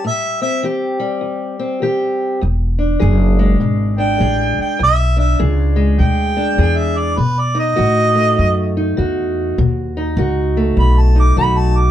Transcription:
Already playing: steel-string acoustic guitar G3
0.05 steel-string acoustic guitar A2, harmonica E5
0.42 steel-string acoustic guitar C4, harmonica E5
0.63 steel-string acoustic guitar E3 G4
1.00 steel-string acoustic guitar G3
1.21 steel-string acoustic guitar E2
1.59 steel-string acoustic guitar C4
1.82 steel-string acoustic guitar E3 G4
2.41 upright bass E1, steel-string acoustic guitar E2
2.79 steel-string acoustic guitar D4
2.99 upright bass F#1, steel-string acoustic guitar E3 G#4
3.39 steel-string acoustic guitar G#3
3.60 upright bass G#1, steel-string acoustic guitar B2
3.98 steel-string acoustic guitar D4, harmonica G5
4.20 upright bass A1, steel-string acoustic guitar E3 G#4
4.58 harmonica G5, muted upright bass stroke
4.79 upright bass B1, steel-string acoustic guitar E2
4.83 harmonica E5
5.17 steel-string acoustic guitar D4, harmonica E5
5.39 upright bass C#2, steel-string acoustic guitar E3 G#4
5.76 steel-string acoustic guitar G#3
5.98 upright bass D2, steel-string acoustic guitar B2, harmonica G5
6.37 steel-string acoustic guitar D4
6.58 upright bass E2, steel-string acoustic guitar E3 G#4
6.77 harmonica E5
6.97 harmonica D5
7.17 steel-string acoustic guitar B2, upright bass B2, harmonica B4
7.40 harmonica D5
7.55 steel-string acoustic guitar D#4
7.59 harmonica D#5
7.76 upright bass A2, steel-string acoustic guitar D#3 F#4
8.15 steel-string acoustic guitar A3
8.36 steel-string acoustic guitar F#2, upright bass F#2
8.77 steel-string acoustic guitar D#4
8.97 upright bass E2, steel-string acoustic guitar D#3 F#4
9.58 upright bass D#2, steel-string acoustic guitar B2
9.97 steel-string acoustic guitar D#4
10.17 upright bass C#2, steel-string acoustic guitar D#3 F#4
10.57 steel-string acoustic guitar A3
10.77 upright bass B1, steel-string acoustic guitar F#2, harmonica B5
10.99 harmonica A5
11.15 steel-string acoustic guitar D#4
11.20 harmonica D6
11.37 upright bass B1, steel-string acoustic guitar D#3 F#4, harmonica B5
11.58 harmonica A5
11.78 harmonica D6

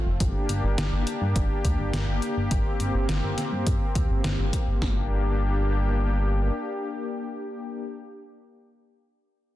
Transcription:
Already playing: analog synth pad A3 C4 F4, downlifter
0.06 analog synth bass F1
0.20 analog synth bass G1, analog synth pad A#3 D4 G4, kick, closed hi-hat
0.49 analog synth bass G1, closed hi-hat
0.64 analog synth bass G1
0.78 analog synth bass G1, snare, closed hi-hat
0.92 analog synth bass G1
1.07 closed hi-hat
1.21 analog synth bass G2
1.36 analog synth bass G1, kick, closed hi-hat
1.65 analog synth bass D2, kick, closed hi-hat
1.79 analog synth bass G1
1.93 analog synth bass G1, snare, closed hi-hat
2.08 analog synth bass G1
2.22 closed hi-hat
2.37 analog synth bass G1
2.51 analog synth bass G1, analog synth pad C4, kick, closed hi-hat
2.80 analog synth bass G1, closed hi-hat
2.94 analog synth bass G1
3.09 analog synth bass G1, snare, closed hi-hat
3.23 analog synth bass G1
3.38 snare, closed hi-hat
3.52 analog synth bass G2
3.67 analog synth bass G1, kick, closed hi-hat
3.95 analog synth bass D2, kick, closed hi-hat
4.10 analog synth bass G1
4.24 analog synth bass G1, snare, closed hi-hat
4.39 analog synth bass G1
4.53 kick, closed hi-hat
4.67 analog synth bass G1
4.82 analog synth bass G1, analog synth pad A#3 D4 G4, kick, snare

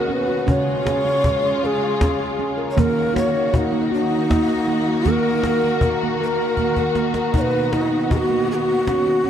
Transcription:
Already playing: handpan B2 F#4, string section D#3 B3 F#4, native american-style wooden flute A#4
0.09 handpan C#4, native american-style wooden flute B4, cajon slap
0.28 handpan F#4
0.47 string section C#3 G#3 F4, handpan C#3 C#4, native american-style wooden flute C#5, cajon bass
0.86 handpan G#4, cajon slap
1.05 handpan C#4
1.24 handpan G#4, cajon bass
1.44 handpan C#4
1.64 handpan G#4, native american-style wooden flute G#4
1.82 cajon slap
2.01 handpan C#4, cajon bass, cajon slap
2.20 handpan G#4
2.39 handpan C#4, cajon slap
2.58 handpan A#4
2.71 native american-style wooden flute C#5
2.77 handpan D#3 A#3, string section D#3 A#3 F#4, native american-style wooden flute A#4, cajon bass
3.14 handpan F#4, native american-style wooden flute C#5, cajon slap
3.34 handpan D#4
3.53 native american-style wooden flute D#4, handpan F#4, cajon bass
3.72 handpan A#3
3.91 native american-style wooden flute D#4, handpan F#4
4.30 handpan A#3, cajon bass, cajon slap
4.48 handpan F#4
4.68 handpan A#3, cajon slap
4.87 handpan F#4
5.06 handpan D#3 A#3, cajon bass, cajon slap
5.10 native american-style wooden flute A#4
5.43 handpan A#4, cajon slap
5.64 handpan A#3
5.81 handpan A#4, cajon bass
6.00 handpan A#3, cajon slap
6.21 handpan A#4, native american-style wooden flute B4
6.28 native american-style wooden flute A#4
6.57 handpan A#3, cajon bass
6.76 handpan A#4, cajon bass
6.95 handpan A#3, cajon slap
7.14 handpan A#4, cajon slap
7.33 handpan B2 D#4, string section B3, cajon bass
7.38 native american-style wooden flute B4 C#5
7.73 native american-style wooden flute D#4, handpan F#4, cajon slap
7.92 handpan D#4
8.11 handpan F#4, native american-style wooden flute G#4, cajon bass
8.17 native american-style wooden flute F#4
8.29 handpan A#3
8.48 handpan F#4, native american-style wooden flute G#4
8.55 native american-style wooden flute F#4
8.69 cajon slap
8.87 handpan C#4, cajon slap
9.06 handpan F#4
9.24 handpan C#4

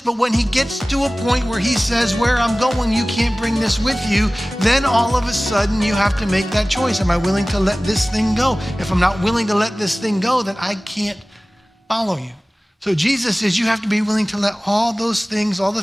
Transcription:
0.34 analog synth bass F#1, synth texture G#3 G#6, synth pluck E4, kick, closed hi-hat, shaker
0.46 synth pluck F#3, closed hi-hat
0.58 analog synth bass F#1, synth pluck E4, closed hi-hat, open hi-hat, shaker
0.70 synth pluck F#3, closed hi-hat, shaker
0.81 analog synth bass F#1, kick, snare, clap, closed hi-hat, shaker
0.94 synth pluck C#4, closed hi-hat
1.04 analog synth bass F#2, synth pluck F#3, grand piano E5, closed hi-hat, open hi-hat, shaker
1.18 synth pluck F#3, closed hi-hat, shaker
1.29 analog synth bass F#1, synth pluck E4, kick, closed hi-hat, shaker
1.42 synth pluck F#3, finger snap
1.53 analog synth bass C#2, synth pluck F#3, closed hi-hat, open hi-hat, shaker
1.65 synth pluck C#4, closed hi-hat, shaker
1.77 analog synth bass F#1, synth pluck F#3, kick, snare, clap, closed hi-hat, open hi-hat, shaker
1.89 synth pluck F#3
1.99 analog synth bass F#1, synth pluck F#3, grand piano D5, closed hi-hat, open hi-hat, shaker
2.13 synth pluck C#4, closed hi-hat, shaker
2.23 analog synth bass F#1, synth pluck A3, grand piano C#5, kick, closed hi-hat, shaker
2.37 synth pluck A3, finger snap, clap, closed hi-hat
2.47 analog synth bass F#1, synth pluck A3, grand piano E5, closed hi-hat, open hi-hat, shaker
2.61 synth pluck C#4, closed hi-hat, shaker
2.70 analog synth bass F#1, synth pluck A3, grand piano E5, kick, snare, clap, closed hi-hat, shaker
2.84 synth pluck A3, closed hi-hat
2.94 analog synth bass F#2, synth pluck B3, grand piano G#5, closed hi-hat, open hi-hat, shaker
3.08 synth pluck A3, snare, closed hi-hat, shaker
3.18 analog synth bass F#1, synth pluck A3, grand piano A5, kick, closed hi-hat, shaker
3.32 synth pluck E4
3.43 analog synth bass C#2, synth pluck A3, finger snap, snare, closed hi-hat, open hi-hat, shaker
3.56 synth pluck D4, closed hi-hat, shaker
3.67 analog synth bass F#1, synth pluck A3, kick, snare, clap, closed hi-hat, shaker
3.80 synth pluck C#4, snare
3.90 analog synth bass F#1, synth pluck A3, grand piano F#5, closed hi-hat, open hi-hat, shaker
4.03 synth pluck A3, closed hi-hat, shaker
4.15 analog synth bass F#1, analog synth pad D3 F#3 B3 F#4, synth pluck A4, kick, closed hi-hat, shaker
4.27 synth pluck B3, closed hi-hat
4.39 analog synth bass F#1, synth pluck A4, closed hi-hat, open hi-hat, shaker
4.51 synth pluck B3, closed hi-hat, shaker
4.62 analog synth bass F#1, synth pluck B3, kick, snare, clap, closed hi-hat, shaker
4.75 synth pluck G#4, closed hi-hat
4.85 analog synth bass F#2, synth pluck B3, grand piano E5, closed hi-hat, open hi-hat, shaker
4.99 synth pluck B3, closed hi-hat, shaker
5.10 analog synth bass F#1, synth pluck A4, kick, closed hi-hat, shaker
5.22 synth pluck B3, finger snap, cowbell
5.34 analog synth bass C#2, synth pluck B3, closed hi-hat, open hi-hat, shaker
5.46 synth pluck F#4, closed hi-hat, cowbell, shaker
5.58 analog synth bass F#1, synth pluck B3, kick, snare, clap, closed hi-hat, open hi-hat, shaker
5.70 synth pluck B3
5.80 analog synth bass F#1, synth pluck B3, grand piano D5, closed hi-hat, open hi-hat, cowbell, shaker
5.94 synth pluck A4, closed hi-hat, shaker
6.04 analog synth bass F#1, analog synth pad F#3 C#4 E4, synth pluck D4, grand piano C#5, kick, closed hi-hat, shaker
6.18 synth pluck D4, finger snap, clap, closed hi-hat
6.29 analog synth bass F#1, synth pluck D4, closed hi-hat, open hi-hat, shaker
6.42 synth pluck F#4, closed hi-hat, shaker
6.53 analog synth bass F#1, synth pluck D4, kick, snare, clap, closed hi-hat, shaker
6.65 synth pluck D4, closed hi-hat
6.75 analog synth bass F#2, synth pluck E4, grand piano F#5, closed hi-hat, open hi-hat, shaker
6.89 synth pluck D4, snare, closed hi-hat, shaker
7.00 analog synth bass F#1, synth pluck D4, kick, closed hi-hat, shaker
7.13 synth pluck D4
7.24 analog synth bass C#2, synth pluck D4, finger snap, snare, closed hi-hat, open hi-hat, cowbell, shaker
7.37 synth pluck D4, closed hi-hat, shaker
7.48 analog synth bass F#1, kick, snare, clap, closed hi-hat, shaker
7.61 synth pluck D4, snare, closed hi-hat
7.72 analog synth bass F#1, synth pluck D4, closed hi-hat, open hi-hat, cowbell, shaker
7.84 synth pluck D4, closed hi-hat, shaker
7.96 analog synth bass F#1, analog synth pad A2 F#3 C#4 E4, synth pluck C#4, grand piano F#5, kick, crash
8.67 snare
8.80 snare
8.91 kick

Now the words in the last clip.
But when he gets to a point where he says, Where I'm going, you can't bring this with you, then all of a sudden you have to make that choice. Am I willing to let this thing go? If I'm not willing to let this thing go, then I can't follow you. So Jesus says you have to be willing to let all those things, all the